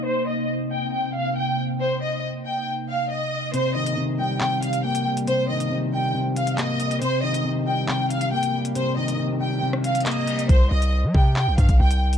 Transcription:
<<
  \new Staff \with { instrumentName = "Violin section" } { \time 4/4 \key c \minor \tempo 4 = 138 c''8 ees''8 r8 g''8 g''8 f''8 g''8 r8 | c''8 ees''8 r8 g''8 r8 f''8 ees''4 | c''8 ees''8 r8 g''8 g''8 f''8 g''8 r8 | c''8 ees''8 r8 g''8 r8 f''8 ees''4 |
c''8 ees''8 r8 g''8 g''8 f''8 g''8 r8 | c''8 ees''8 r8 g''8 r8 f''8 ees''4 | c''8 ees''8 r8 g''8 g''8 f''8 g''8 r8 | }
  \new Staff \with { instrumentName = "Ambient pad" } { \time 4/4 \key c \minor <c bes ees'>1~ | <c bes ees'>1 | r1 | r1 |
r1 | r1 | r1 | }
  \new Staff \with { instrumentName = "Clean electric guitar" } { \clef bass \time 4/4 \key c \minor r1 | r1 | c8 ees8 c8 g8 c4 bes8 g8 | c8 ees8 c8 g8 c4 bes8 g8 |
c8 ees8 c8 g8 c4 bes8 g8 | c8 ees8 c8 g8 c4 bes8 g8 | r1 | }
  \new Staff \with { instrumentName = "808-style bass" } { \clef bass \time 4/4 \key c \minor r1 | r1 | r1 | r1 |
r1 | r1 | c,8 c,8. g16 c8. bes,,16 g,16 bes,,16 c,4 | }
  \new DrumStaff \with { instrumentName = "Drums" } \drummode { \time 4/4 r4 r4 r4 r4 | r4 r4 r4 r4 | hh8. hh16 r4 hc8 hh16 hh16 r16 hh8 hh16 | hh8. hh16 r4 r8 hh16 hh16 <hc hh>8 hh16 hh16 |
hh8. hh16 r4 hc8 hh16 hh16 r16 hh8 hh16 | hh8. hh16 r4 r16 ss16 hh16 hh32 hh32 <hc hh>32 hh16. hh16 hh16 | <hh bd>8. hh16 r8 bd8 hc8 <hh bd>16 <hh bd>16 r16 hh8 hh16 | }
>>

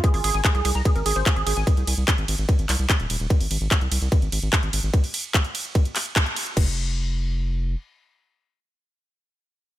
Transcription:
<<
  \new Staff \with { instrumentName = "Synth arpeggio sound" } { \time 4/4 \tempo 4 = 147 aes'16 aes'16 aes'16 aes''16 aes'16 aes'16 aes'16 bes''16 aes'16 bes'16 aes'16 c''16 aes'16 aes'16 aes'16 aes''16 | r1 | r1 | r1 |
r1 | r1 | }
  \new Staff \with { instrumentName = "Analog synth bass" } { \clef bass \time 4/4 r16 aes,,16 aes,,16 aes,,16 r16 c,16 c,16 c,16 r16 aes,,16 aes,,16 aes,,16 r16 aes,,16 aes,,16 aes,,16 | r16 c,16 c,16 c,16 r16 aes,,16 aes,,16 aes,,16 r16 aes,,16 c,16 c,16 r16 ees,,16 ees,,16 ees,,16 | r16 aes,,16 aes,,16 aes,,16 r16 c,16 c,16 c,16 r16 aes,,16 aes,,16 aes,,16 r16 aes,,16 aes,,16 aes,,16 | r1 |
f,,2. r4 | r1 | }
  \new DrumStaff \with { instrumentName = "Drums" } \drummode { \time 4/4 <hh bd>16 hho16 <hho cymr>16 hh16 <hc hh bd>16 hh16 <hho cymr>16 hh16 <hh bd>16 hh16 <hho cymr>16 hh16 <hc hh bd>16 hh16 <hho cymr>16 hh16 | <hh bd>16 hh16 <hho cymr>8 <hc hh bd>16 hh16 <hho cymr>16 hh16 <hh bd>16 hh16 <hc hho cymr>16 hh16 <hc hh bd>16 hh16 <hho cymr>16 hh16 | <hh bd>16 hho16 <hho cymr>16 hh16 <hc hh bd>16 hh16 <hho cymr>16 hh16 <hh bd>16 hh16 <hho cymr>16 hh16 <hc hh bd>16 hh16 <hho cymr>16 hh16 | <hh bd>16 hho16 <hho cymr>16 hh16 <hc hh bd>16 hh16 <hho cymr>16 hh16 <hh bd>16 hh16 <hc hho cymr>16 hh16 <hc hh bd>16 hh16 <hho cymr>16 hh16 |
<cymc bd>4 r4 r4 r4 | r4 r4 r4 r4 | }
>>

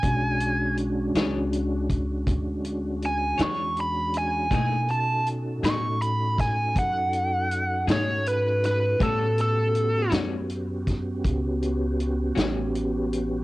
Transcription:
<<
  \new Staff \with { instrumentName = "Lead electric guitar" } { \time 12/8 \key e \mixolydian \tempo 4. = 54 gis''4 r2. gis''8 cis'''8 b''8 gis''8 | gis''8 a''8 r8 cis'''8 b''8 gis''8 fis''4. cis''8 b'8 b'8 | a'8 a'4 r1 r8 | }
  \new Staff \with { instrumentName = "Tonewheel organ" } { \time 12/8 \key e \mixolydian <gis cis' d' fis'>1. | <ais d' e' a'>8 <cis' dis' fis' a'>1~ <cis' dis' fis' a'>4. | <b cis' fis' g'>1. | }
  \new Staff \with { instrumentName = "Clean electric guitar" } { \time 12/8 \key e \mixolydian r4. <e d' gis' cis''>8 r2 r8 <e d' gis' cis''>8 r4 | <b, a dis' gis'>8 r4 <b, a dis' gis'>8 r2 r8 <b, a dis' gis'>8 r4 | <a, g cis' fis'>8 r4 <a, g cis' fis'>8 r2 r8 <a, g cis' fis'>8 r4 | }
  \new Staff \with { instrumentName = "Upright bass" } { \clef bass \time 12/8 \key e \mixolydian b,,4. cis,4. d,4. e,4. | b,4. a,4. fis,4. gis,4. | a,4. fis,4. cis,4. a,,4. | }
  \new DrumStaff \with { instrumentName = "Drums" } \drummode { \time 12/8 <hh bd>8 hh8 hh8 <hh sn>8 hh8 <hh bd>8 <hh bd>8 hh8 hh8 <hh sn>8 hh8 hh8 | <hh bd>8 hh8 hh8 <hh sn>8 hh8 <hh bd sn>8 <hh bd>8 hh8 hh8 <hh sn>8 hh8 <hh sn>8 | <hh bd>8 hh8 hh8 <hh sn>8 hh8 <hh bd sn>8 <hh bd>8 hh8 hh8 <hh sn>8 hh8 hh8 | }
>>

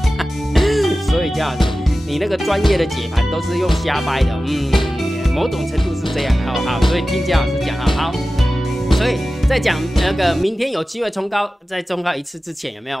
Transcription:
<<
  \new Staff \with { instrumentName = "Clean electric guitar" } { \time 4/4 \key e \dorian \tempo 4 = 115 a'4. g'8 fis'4. r8 | r8 g'4 a'8 b'4. g'8~ | g'8 r8 g'8 e'2 r8 | r8 b'4 cis''8 cis''8 fis'4 a'8 |
b'2 r2 | }
  \new Staff \with { instrumentName = "Clean electric guitar" } { \time 4/4 \key e \dorian <d a d' fis'>8 d'8 fis'8 d'8 a8 d'8 fis'8 e8 | e8 d'8 g'8 d'8 b8 d'8 g'8 b8 | e8 d'8 g'8 d'8 b8 d'8 g'8 b8 | b,8 d'8 fis'8 d'8 cis'8 d'8 fis'8 cis'8 |
b,8 d'8 fis'8 d'8 cis'8 d'8 fis'8 cis'8 | }
  \new Staff \with { instrumentName = "Twelve-string acoustic guitar" } { \time 4/4 \key e \dorian r1 | r1 | r1 | <b, fis cis' d' fis'>4. <fis cis' d' fis'>4 <fis cis' d' fis'>8 <fis cis' d' fis'>8 <fis cis' d' fis'>8 |
<b, fis cis' d' fis'>4. <fis cis' d' fis'>4 <fis cis' d' fis'>8 <fis cis' d' fis'>8 <fis cis' d' fis'>8 | }
  \new Staff \with { instrumentName = "Picked electric bass" } { \clef bass \time 4/4 \key e \dorian d,8. cis,16 d,8 fis,8 e,8 d,8 fis,8 e,8~ | e,8. e,16 d,8 e,8 g,8 fis,8 e,8 d,8 | e,8. cis,16 d,8 fis,8 e,8 d,8 fis,8 a,,8 | b,,8. a,,16 b,,8 d,8 cis,8 b,,8 d,8 a,,8 |
b,,8. a,,16 b,,8 d,8 cis,8 b,,8 d,8 e,,8 | }
  \new DrumStaff \with { instrumentName = "Drums" } \drummode { \time 4/4 <hh bd>8 hho8 <hh bd sn>8 hho8 <hh bd>8 hho8 <hh bd sn>8 <hho bd>8 | hh8 hho8 <hh bd sn>8 hho8 <hh bd>8 hho8 <hh bd sn>8 hho8 | <hh bd>8 hho8 <hh bd sn>8 hho8 <hh bd>8 hho8 <bd sn>8 sn16 sn16 | <hh bd>8 hho8 <hh bd sn>8 hho8 <hh bd>8 hho8 <hh bd sn>8 hho8 |
<hh bd>8 hho8 <hh bd sn>8 hho8 <hh bd>8 hho8 <hh bd sn>8 hho8 | }
>>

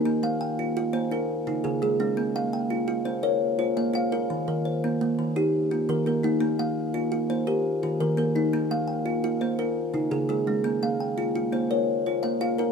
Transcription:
<<
  \new Staff \with { instrumentName = "Kalimba" } { \time 12/8 \key bes \dorian \tempo 4. = 113 ees'8 r8 g''4. c''8 f'4. aes'4 des'8~ | des'8 r8 g''4. c''8 des''4. f''4 bes'8~ | bes'8 r8 c''4. r8 g'4. bes'4 ees'8~ | ees'8 r2 c''8 g'4. bes'4 ees'8~ |
ees'8 r8 g''4. c''8 f'4. aes'4 des'8~ | des'8 r8 g''4. c''8 des''4. f''4 bes'8 | }
  \new Staff \with { instrumentName = "Kalimba" } { \time 12/8 \key bes \dorian bes4 r8 f'4 bes8 r4 des4 aes4 | bes4 r8 f'4 bes4 r8 f'4 f'4 | ees4 r8 bes4 ees4 r8 bes4 bes4 | bes4 r8 f'4 bes8 r4 ees4 bes4 |
bes4 r8 f'4 bes8 r4 des4 aes4 | bes4 r8 f'4 bes4 r8 f'4 f'4 | }
  \new Staff \with { instrumentName = "Kalimba" } { \time 12/8 \key bes \dorian bes'8 f''4. r2 ees'4 aes'4~ | aes'8 f''4. r2 c''4 f''4~ | f''8 bes'4. r2 f'4 bes'4~ | bes'8 f''4. r2 f'4 bes'4~ |
bes'8 f''4. r2 ees'4 aes'4~ | aes'8 f''4. r2 c''4 f''4 | }
  \new Staff \with { instrumentName = "Kalimba" } { \time 12/8 \key bes \dorian bes8 bes4 r8 f'4 bes'8 r4 des4 aes8~ | aes8 bes4 r8 f'4 bes'4 r8 bes4 f'8~ | f'8 ees4 r8 bes4 ees'4 r8 ees4 bes8~ | bes8 bes4 r8 f'4 bes'8 r4 ees4 bes8~ |
bes8 bes4 r8 f'4 bes'8 r4 des4 aes8~ | aes8 bes4 r8 f'4 bes'4 r8 bes4 f'8 | }
>>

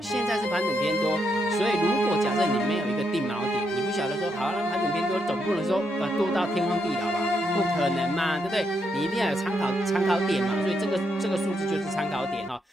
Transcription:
<<
  \new Staff \with { instrumentName = "Violin" } { \time 12/8 \key aes \major \tempo 4. = 58 aes''8 c'''4 bes''8 aes''4 f''8 ees''4 aes''8 g''4 | f''4. ees''16 c''16 des''4 f''2. | g''8 bes''4 aes''8 g''4 ees''8 des''4 g''8 f''4 | }
  \new Staff \with { instrumentName = "Violin" } { \time 12/8 \key aes \major aes''8 c'''4 bes''8 aes''4 f''8 ees''4 aes''8 g''4 | f''4. ees''16 c''16 des''4 f''2. | g''8 bes''4 aes''8 g''4 ees''8 des''4 g''8 f''4 | }
  \new Staff \with { instrumentName = "Cello" } { \time 12/8 \key aes \major aes'8 c''4 bes'8 aes'4 f'8 ees'4 aes'8 g'4 | f'4. ees'16 c'16 des'4 f'2. | g'8 bes'4 aes'8 g'4 ees'8 des'4 g'8 f'4 | }
  \new Staff \with { instrumentName = "Viola" } { \clef bass \time 12/8 \key aes \major aes1. | aes1~ aes8 f4. | g1. | }
>>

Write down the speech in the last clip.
现在是盘整偏多，所以如果假设你没有一个定锚点，你不晓得说好，那盘整偏多，总不能说呃多到天荒地老吧？不可能嘛，对不对？你一定要有参考参考点嘛。所以这个这个数字就是参考点哈。